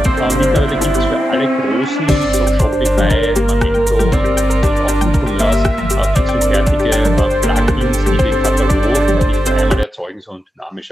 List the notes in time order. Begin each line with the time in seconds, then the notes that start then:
Already playing: D4, riser
0.04 G1 D3 C4 C5 G5, kick, shaker
0.17 A4, shaker
0.30 G3 G4, shaker
0.43 shaker
0.53 C4 E4 G4, kick, shaker
0.68 G5, shaker
0.81 E4 A4, shaker
0.94 E4 G4, shaker
1.33 C4
1.71 high tom
1.83 mid tom
1.96 mid tom
2.08 G1 C4 G4 D5, kick, crash, shaker
2.21 shaker
2.34 G4, shaker
2.47 G5, shaker
2.59 D4 A#4 C5, kick, shaker
2.72 G4, shaker
2.81 F4 A#4
2.85 D4, shaker
2.98 G4, mid tom, shaker
3.09 A#4 G5, kick, shaker
3.23 A#4, shaker
3.36 A#3 G4, shaker
3.49 shaker
3.61 G4, kick, cross-stick, shaker
3.74 G5, shaker
3.87 A#4, shaker
3.99 G4, mid tom, shaker
4.12 C4 D5, kick, shaker
4.24 G4, shaker
4.37 G5, shaker
4.50 A#4, shaker
4.63 D4 G4 D5, kick, shaker
4.76 shaker
4.88 D4 G4, shaker
5.01 G5, mid tom, shaker
5.14 A#4, kick, shaker
5.26 G4, shaker
5.39 A#3 E5, shaker
5.52 G4, shaker
5.65 G5, kick, cross-stick, shaker
5.78 A#4, mid tom, shaker
5.90 G4, shaker
6.03 shaker
6.15 G1 C4 G4 A4 D5, kick, shaker
6.25 D4 G5, shaker
6.41 A#4, shaker
6.54 G4, shaker
6.66 D4, kick, shaker
6.79 G4, shaker
6.92 D4 G5, shaker
7.05 A#4 C5, mid tom, shaker
7.18 G4 C5, kick, shaker
7.30 shaker
7.43 A#3 G4, shaker
7.56 G5, shaker
7.68 A#4, kick, cross-stick, shaker
7.81 G4, shaker
7.93 shaker
8.06 G4, mid tom, shaker
8.18 G1 C4 C5 G5, kick, shaker
8.32 A4, shaker
8.45 G4, shaker
8.57 shaker
8.68 D4 G4 D5, kick, shaker
8.83 G5, shaker
8.95 D4 A4, shaker
9.08 G4, mid tom, shaker
9.18 C5, kick, shaker
9.33 G4, shaker
9.46 C4 C5, shaker
9.58 A4, shaker
9.71 G4, kick, cross-stick, shaker